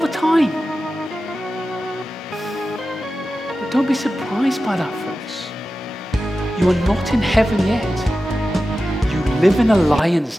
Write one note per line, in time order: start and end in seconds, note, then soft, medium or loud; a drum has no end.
0.00 0.13 F#2 medium
0.00 0.13 C#3 medium
0.00 0.14 F#3 loud
0.00 0.13 A#4 loud
0.14 0.36 F#2 medium
0.14 0.37 C#3 loud
0.14 0.37 F#3 loud
0.14 0.39 F#4 loud
0.37 0.60 G#2 loud
0.37 0.61 D#3 loud
0.37 0.61 G#3 loud
0.37 0.61 D#4 loud
0.61 0.84 G#2 medium
0.61 0.85 D#3 medium
0.61 0.86 G#3 medium
0.61 1.07 D#4 loud
0.85 1.08 G#2 medium
0.85 1.09 D#3 medium
0.85 1.09 G#3 medium
1.09 1.32 G#2 medium
1.09 1.32 D#3 medium
1.09 1.33 G#3 loud
1.09 1.26 F4 medium
1.28 1.34 F4 medium
1.34 1.57 B2 loud
1.34 1.57 F#3 loud
1.34 1.58 B3 loud
1.34 2.02 F#4 medium
1.58 1.80 B2 medium
1.58 1.81 F#3 medium
1.58 1.81 B3 loud
1.81 2.04 B2 medium
1.81 2.05 F#3 medium
1.81 2.06 B3 loud
2.06 2.28 B2 medium
2.06 2.29 F#3 loud
2.06 2.29 B3 loud
2.29 2.53 G#2 medium
2.29 2.53 D#3 loud
2.29 2.54 G#3 loud
2.29 2.76 G#4 loud
2.54 2.76 G#2 medium
2.54 2.77 D#3 medium
2.54 2.77 G#3 medium
2.77 3.00 G#2 medium
2.77 3.00 D#3 medium
2.77 3.00 G#3 loud
2.77 3.03 C5 loud
3.01 3.23 F#2 loud
3.01 3.24 C#3 loud
3.01 3.24 F#3 loud
3.01 3.52 C#5 loud
3.24 3.47 F#2 loud
3.24 3.47 C#3 loud
3.24 3.48 F#3 loud
3.48 3.71 F#2 medium
3.48 3.72 C#3 medium
3.48 3.72 F#3 loud
3.48 3.95 A#4 loud
3.72 3.95 F#2 loud
3.72 3.96 C#3 loud
3.72 3.97 F#3 loud
3.96 4.20 F#2 medium
3.96 4.19 C#3 loud
3.96 4.20 F#3 loud
3.96 4.22 A#4 loud
4.20 4.43 G#2 loud
4.20 4.44 D#3 loud
4.20 4.45 G#3 loud
4.20 4.43 F#4 medium
4.44 4.67 G#2 medium
4.44 4.68 D#3 medium
4.44 4.68 G#3 loud
4.44 4.67 F#4 medium
4.68 4.91 G#2 medium
4.68 4.92 D#3 medium
4.68 4.93 G#3 loud
4.68 5.14 F#4 medium
4.93 5.16 G#2 medium
4.93 5.16 D#3 medium
4.93 5.16 G#3 medium
5.17 5.40 B2 medium
5.17 5.41 F#3 loud
5.17 5.41 B3 loud
5.41 5.64 B2 medium
5.41 5.64 F#3 medium
5.41 5.65 B3 loud
5.65 5.87 B2 medium
5.65 5.88 F#3 medium
5.65 5.88 B3 medium
5.88 6.12 B2 medium
5.88 6.12 F#3 medium
5.88 6.12 B3 loud
6.12 6.46 G#1 loud
6.12 6.36 G#2 medium
6.12 6.37 D#3 loud
6.12 6.37 G#3 loud
6.12 6.64 G#4 loud
6.12 kick loud
6.12 crash loud
6.37 6.60 G#2 medium
6.37 6.61 D#3 medium
6.37 6.61 G#3 medium
6.37 ride medium
6.61 6.78 F1 medium
6.61 6.84 G#2 medium
6.61 6.85 D#3 medium
6.61 6.85 G#3 loud
6.61 6.87 C5 loud
6.61 snare loud
6.61 ride loud
6.85 7.02 F#1 medium
6.85 7.09 F#2 medium
6.85 7.09 C#3 medium
6.85 7.10 F#3 loud
6.85 7.11 C#5 loud
6.85 kick loud
6.85 ride medium
7.10 7.26 F#1 loud
7.10 7.32 F#2 medium
7.10 7.33 C#3 loud
7.10 7.34 F#3 loud
7.10 7.35 B4 loud
7.10 ride loud
7.34 7.50 F#1 loud
7.34 7.57 F#2 medium
7.34 7.58 C#3 loud
7.34 7.58 F#3 loud
7.34 7.57 A#4 medium
7.34 kick medium
7.34 ride medium
7.58 7.75 F#1 medium
7.58 7.81 F#2 medium
7.58 7.81 C#3 loud
7.58 7.82 F#3 loud
7.58 7.84 A#4 loud
7.58 snare loud
7.58 ride loud
7.82 7.99 A#1 medium
7.82 8.05 F#2 medium
7.82 8.05 C#3 loud
7.82 8.05 F#3 loud
7.82 8.08 F#4 loud
7.82 ride medium
8.06 8.22 G#1 loud
8.06 8.29 G#2 loud
8.06 8.29 D#3 loud
8.06 8.30 G#3 loud
8.06 8.30 D#4 medium
8.06 kick loud
8.06 ride loud
8.30 8.46 G#1 loud
8.30 8.52 G#2 medium
8.30 8.53 D#3 loud
8.30 8.54 G#3 loud
8.30 8.76 D#4 loud
8.30 ride medium
8.54 8.71 G#1 medium
8.54 8.77 G#2 medium
8.54 8.77 D#3 loud
8.54 8.78 G#3 medium
8.54 snare loud
8.54 ride loud
8.78 8.94 G#1 loud
8.78 9.01 G#2 medium
8.78 9.01 D#3 medium
8.78 9.01 G#3 loud
8.78 9.02 F4 medium
8.78 ride medium
9.02 9.18 B1 loud
9.02 9.25 B2 loud
9.02 9.26 F#3 medium
9.02 9.26 B3 loud
9.02 9.72 F#4 medium
9.02 kick loud
9.02 ride loud
9.26 9.49 B2 medium
9.26 9.42 B2 medium
9.26 9.50 F#3 medium
9.26 9.50 B3 loud
9.26 kick medium
9.26 ride medium
9.50 9.66 B1 loud
9.50 9.73 B2 medium
9.50 9.74 F#3 medium
9.50 9.74 B3 loud
9.50 snare loud
9.50 ride loud
9.74 9.90 F#1 medium
9.74 9.97 B2 medium
9.74 9.97 F#3 loud
9.74 9.98 B3 loud
9.74 ride medium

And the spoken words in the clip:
the time. But don't be surprised by that, folks. You are not in heaven yet. You live in a lion's